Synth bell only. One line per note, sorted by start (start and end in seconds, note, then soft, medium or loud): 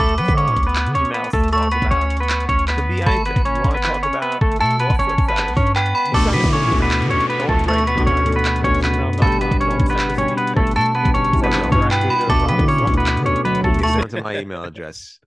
0.00 1.10 D6 loud
1.53 2.64 C#6 loud
3.06 4.18 B5 medium
4.60 5.72 A5 loud
5.76 5.94 G5 medium
5.95 6.13 B5 loud
6.14 7.26 D6 loud
7.68 8.80 C#6 loud
9.22 10.33 B5 medium
10.76 11.87 A5 loud
11.91 12.09 G5 medium
12.10 12.29 B5 loud
12.30 13.41 D6 loud
13.83 14.03 C#6 loud